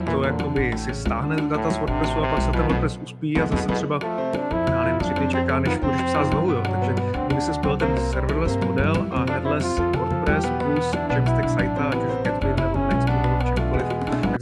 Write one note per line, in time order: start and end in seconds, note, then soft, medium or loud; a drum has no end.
0.00 0.50 E2 medium
0.06 0.33 A#2 medium
0.06 0.14 E3 medium
0.06 0.34 A#3 medium
0.06 high bongo medium
0.06 high conga soft
0.23 0.69 D3 medium
0.23 high bongo soft
0.23 high conga soft
0.23 high timbale medium
0.39 0.67 D3 medium
0.39 0.67 D4 medium
0.39 high bongo medium
0.39 high conga medium
0.39 high timbale medium
0.39 low timbale medium
0.55 1.02 A1 medium
0.55 high bongo soft
0.55 high conga soft
0.55 high timbale medium
0.72 0.86 A2 medium
0.72 0.86 A3 medium
0.72 high bongo medium
0.72 high conga soft
0.89 1.16 C#3 medium
0.89 1.16 C#4 medium
0.89 high conga soft
0.89 high timbale medium
1.05 1.82 D2 medium
1.05 high bongo soft
1.05 low bongo medium
1.05 high conga soft
1.05 high timbale medium
1.05 low timbale medium
1.21 1.49 D3 medium
1.21 1.49 D4 medium
1.21 high bongo soft
1.21 high conga soft
1.38 high bongo medium
1.38 high conga soft
1.38 high timbale medium
1.54 1.89 A2 loud
1.54 1.82 A3 medium
1.54 1.82 A4 medium
1.54 high bongo soft
1.54 high conga soft
1.54 high timbale medium
1.70 high bongo medium
1.70 high conga loud
1.70 low timbale medium
1.87 2.33 A1 medium
1.87 2.20 C3 loud
1.87 2.01 D3 medium
1.87 2.01 D4 medium
1.87 high bongo soft
1.87 high conga soft
1.87 high timbale medium
2.03 2.17 A3 medium
2.03 2.18 A4 medium
2.03 high bongo medium
2.03 high conga soft
2.03 high timbale medium
2.20 2.47 C3 medium
2.20 2.51 C3 loud
2.20 2.47 C4 medium
2.20 high conga soft
2.37 2.67 B1 medium
2.37 high bongo soft
2.37 low bongo medium
2.37 high conga soft
2.37 high timbale medium
2.37 low timbale medium
2.53 2.69 B2 loud
2.53 2.67 F3 medium
2.53 2.67 F4 medium
2.53 high bongo soft
2.53 high conga medium
2.53 high timbale medium
2.69 2.82 B1 medium
2.69 2.78 B2 medium
2.69 2.80 F3 loud
2.69 2.80 A3 loud
2.69 2.80 B3 loud
2.69 low bongo loud
2.69 high conga loud
2.69 high timbale loud
3.35 3.48 E2 loud
3.35 3.44 B2 medium
3.35 3.46 E3 loud
3.35 3.46 G#3 loud
3.35 3.46 B3 loud
3.35 low bongo loud
3.35 high conga loud
3.35 high timbale loud
3.52 3.64 E2 loud
3.52 3.60 B2 loud
3.52 3.63 E3 medium
3.52 3.63 G#3 loud
3.52 3.63 B3 medium
3.52 low bongo medium
3.52 high conga loud
3.52 high timbale medium
3.68 3.81 E2 loud
3.68 3.77 B2 loud
3.68 3.79 E3 loud
3.68 3.79 G#3 loud
3.68 3.79 B3 loud
3.68 low bongo medium
3.68 high conga loud
3.68 high timbale loud
4.01 4.15 F3 medium
4.01 4.37 A3 medium
4.01 4.15 F4 medium
4.01 4.15 A4 medium
4.01 high bongo medium
4.01 high conga soft
4.01 high timbale medium
4.18 4.45 C3 medium
4.18 4.45 C4 medium
4.18 4.45 C5 medium
4.18 high bongo soft
4.18 high conga soft
4.33 4.53 D4 loud
4.33 high bongo medium
4.33 high conga loud
4.33 high timbale medium
4.50 4.96 F2 medium
4.50 4.78 F3 medium
4.50 4.78 E4 medium
4.50 5.02 E4 loud
4.50 4.78 A4 medium
4.50 high conga soft
4.50 high timbale medium
4.67 high bongo medium
4.67 high conga soft
4.67 low conga medium
4.67 high timbale loud
4.83 5.10 F3 medium
4.83 5.10 F4 medium
4.83 5.11 A4 medium
4.83 high bongo soft
4.83 high conga soft
5.00 5.76 F2 medium
5.00 5.33 D4 loud
5.00 high bongo medium
5.00 low bongo medium
5.00 high conga medium
5.00 high timbale medium
5.16 5.30 C3 medium
5.16 5.30 C4 medium
5.16 5.30 C5 medium
5.16 high bongo soft
5.16 high conga medium
5.16 high timbale medium
5.32 5.60 C3 medium
5.32 5.60 C4 medium
5.32 5.41 C4 loud
5.32 5.60 C5 medium
5.32 high bongo medium
5.32 high conga soft
5.49 5.57 A3 medium
5.49 high conga soft
5.49 high timbale medium
5.66 5.79 D#3 medium
5.66 5.74 B3 medium
5.66 5.79 D#4 medium
5.66 5.79 F4 medium
5.66 high bongo medium
5.66 high conga medium
5.66 high timbale medium
5.82 6.28 F2 medium
5.82 6.09 C3 medium
5.82 6.09 C4 medium
5.82 6.44 C4 loud
5.82 6.10 C5 medium
5.82 high bongo soft
5.82 high conga soft
5.98 high bongo medium
5.98 high conga soft
5.98 high timbale medium
6.15 6.42 D#3 medium
6.15 6.43 D#4 medium
6.15 6.43 F4 medium
6.15 high bongo soft
6.15 high conga soft
6.15 high timbale medium
6.31 7.08 G2 medium
6.31 high bongo medium
6.31 low bongo medium
6.31 high conga medium
6.31 high timbale medium
6.48 6.61 B2 medium
6.48 6.62 B3 medium
6.48 6.62 B4 medium
6.48 high bongo soft
6.64 6.78 D3 medium
6.64 7.00 F#3 medium
6.64 6.78 D4 medium
6.64 6.78 F#4 medium
6.64 high bongo medium
6.64 high conga soft
6.64 high timbale loud
6.81 7.08 B2 medium
6.81 7.08 B3 medium
6.81 7.08 B4 medium
6.81 high bongo soft
6.81 high conga soft
6.97 7.16 B3 medium
6.97 high bongo medium
6.97 high conga loud
6.97 high timbale medium
7.14 7.60 D2 medium
7.14 7.41 D3 medium
7.14 7.30 C4 loud
7.14 7.41 D4 medium
7.14 7.41 F#4 medium
7.14 high conga soft
7.14 high timbale medium
7.30 7.61 D4 medium
7.30 high bongo medium
7.30 high conga soft
7.30 low conga medium
7.30 high timbale medium
7.46 7.74 D3 medium
7.46 7.74 D4 medium
7.46 7.74 F#4 medium
7.46 high bongo soft
7.46 high conga soft
7.63 8.40 C2 medium
7.63 7.71 C4 medium
7.63 high bongo medium
7.63 low bongo medium
7.63 high conga medium
7.63 high timbale medium
7.80 7.93 C3 medium
7.80 8.11 A#3 loud
7.80 7.94 C4 medium
7.80 7.94 C5 medium
7.80 high bongo soft
7.80 high timbale loud
7.96 8.23 C3 medium
7.96 8.23 C4 medium
7.96 8.23 C5 medium
7.96 high bongo medium
7.96 high conga soft
8.12 8.31 G3 medium
8.12 high conga soft
8.12 high timbale medium
8.29 8.43 E3 medium
8.29 8.45 A3 medium
8.29 8.43 E4 medium
8.29 8.43 G4 medium
8.29 high bongo medium
8.29 high conga medium
8.29 high timbale medium
8.45 8.76 G2 medium
8.45 8.72 C3 medium
8.45 8.82 A#3 medium
8.45 8.73 C4 medium
8.45 8.73 C5 medium
8.45 high bongo soft
8.45 high conga soft
8.61 high bongo medium
8.61 high conga loud
8.61 high timbale medium
8.78 8.94 G2 medium
8.78 9.05 E3 medium
8.78 9.06 E4 medium
8.78 9.06 G4 medium
8.78 high bongo soft
8.78 high timbale medium
8.84 high conga loud
8.94 9.72 F2 medium
8.94 high bongo medium
8.94 low bongo medium
8.94 low conga loud
8.94 high timbale medium
8.94 low timbale medium
9.11 9.25 C3 medium
9.11 9.25 C4 medium
9.11 9.25 C5 medium
9.11 high bongo soft
9.16 low conga medium
9.27 9.41 F3 medium
9.27 9.36 D4 medium
9.27 9.41 F4 medium
9.27 9.42 A4 medium
9.27 high bongo medium
9.27 high timbale medium
9.43 9.71 C3 medium
9.43 9.72 C4 medium
9.43 9.52 E4 medium
9.43 9.72 C5 medium
9.43 high bongo soft
9.43 high conga soft
9.60 9.96 F4 loud
9.60 high bongo medium
9.60 high conga medium
9.60 high timbale medium
9.77 10.23 F2 medium
9.77 10.05 F3 medium
9.77 10.05 F4 medium
9.77 10.05 A4 medium
9.77 high conga soft
9.77 high timbale medium
9.93 10.28 A4 loud
9.93 high bongo medium
9.93 high conga soft
9.93 low conga medium
9.93 high timbale medium
10.10 10.38 F3 medium
10.10 10.38 F4 medium
10.10 10.38 A4 medium
10.10 high bongo soft
10.10 high conga soft
10.10 low conga medium
10.26 11.04 E2 medium
10.26 10.62 G4 loud
10.26 high bongo medium
10.26 low bongo medium
10.26 high conga medium
10.26 high timbale medium
10.26 low timbale medium
10.43 10.57 B2 medium
10.43 10.57 B3 medium
10.43 10.57 B4 medium
10.43 high bongo soft
10.43 high timbale medium
10.60 10.87 B2 medium
10.60 10.87 B3 medium
10.60 10.94 B3 loud
10.60 10.87 B4 medium
10.60 high bongo medium
10.60 high conga soft
10.76 high conga soft
10.76 high timbale medium
10.93 11.06 D3 medium
10.93 11.06 D4 medium
10.93 11.09 D4 loud
10.93 11.07 E4 medium
10.93 high bongo medium
10.93 high conga medium
10.93 high timbale loud
11.09 11.40 B1 medium
11.09 11.36 B2 medium
11.09 11.37 B3 medium
11.09 11.17 D4 loud
11.09 11.37 B4 medium
11.09 high bongo soft
11.09 high conga soft
11.25 11.60 E4 loud
11.25 high bongo medium
11.25 high conga soft
11.25 high timbale medium
11.42 11.58 B1 medium
11.42 11.70 D3 medium
11.42 11.70 D4 medium
11.42 11.70 E4 medium
11.42 high bongo soft
11.42 high conga soft
11.42 high timbale medium
11.59 12.36 A1 medium
11.59 11.91 D4 loud
11.59 high bongo medium
11.59 low bongo medium
11.59 high conga medium
11.59 high timbale medium
11.76 11.89 C3 medium
11.76 11.89 C4 medium
11.76 11.90 C5 medium
11.76 high bongo soft
11.92 12.06 E3 medium
11.92 12.23 B3 medium
11.92 12.06 E4 medium
11.92 12.06 G4 medium
11.92 high bongo medium
11.92 high conga soft
11.92 high timbale loud
12.08 12.36 C3 medium
12.08 12.36 C4 medium
12.08 12.36 C5 medium
12.08 high bongo soft
12.08 high conga soft
12.25 12.40 D4 medium
12.25 high bongo medium
12.25 high conga loud
12.25 high timbale medium
12.41 12.87 F#1 loud
12.41 12.69 C#3 medium
12.41 12.69 C#4 medium
12.41 12.57 D4 medium
12.41 12.69 E4 medium
12.41 high conga soft
12.41 high timbale medium
12.57 12.76 E4 medium
12.57 high bongo medium
12.57 high conga soft
12.57 low conga medium
12.57 high timbale medium
12.74 13.02 C#3 medium
12.74 13.09 C#4 medium
12.74 13.02 C#4 medium
12.74 13.02 E4 medium
12.74 high bongo soft
12.74 high conga soft
12.74 low conga medium
12.90 13.68 B1 loud
12.90 high bongo medium
12.90 low bongo medium
12.90 high conga medium
12.90 high timbale medium
12.90 low timbale medium
13.07 13.21 B2 medium
13.07 13.21 B3 medium
13.07 13.43 D4 loud
13.07 13.22 B4 medium
13.07 high bongo soft
13.07 high timbale medium
13.24 13.51 B2 medium
13.24 13.51 B3 medium
13.24 13.52 B4 medium
13.24 high bongo medium
13.40 13.57 B3 medium
13.40 high conga soft
13.40 high timbale medium
13.56 13.71 D3 medium
13.56 13.76 A3 medium
13.56 13.71 D4 medium
13.56 13.71 F4 medium
13.56 high bongo medium
13.56 high conga loud
13.56 high timbale loud
13.73 14.04 E2 loud
13.73 14.01 B2 medium
13.73 14.37 G#3 medium
13.73 14.01 B3 medium
13.73 14.01 B4 medium
13.73 high conga soft
13.79 high bongo loud
13.90 high bongo medium
13.90 high conga soft
13.90 high timbale medium
14.02 low bongo medium
14.07 14.22 B1 medium
14.07 14.34 D3 medium
14.07 14.22 A3 loud
14.07 14.34 D4 medium
14.07 14.34 E4 medium
14.07 high conga soft
14.07 high timbale medium
14.12 low bongo loud
14.23 14.37 A1 loud
14.23 14.37 B3 loud
14.23 low bongo medium
14.23 high conga medium
14.23 high timbale loud
14.23 low timbale medium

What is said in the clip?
to jakoby si stáhne data z WordPressu a pak se ten WordPress uspí a zase třeba já nevím, tři dny čeká, než budeš psát znovu, jo. Takže kdyby se spojil ten serverless model a headless WordPress plus Jamstack site, ať už v Gatsbym nebo v Nextu nebo v čemkoliv, tak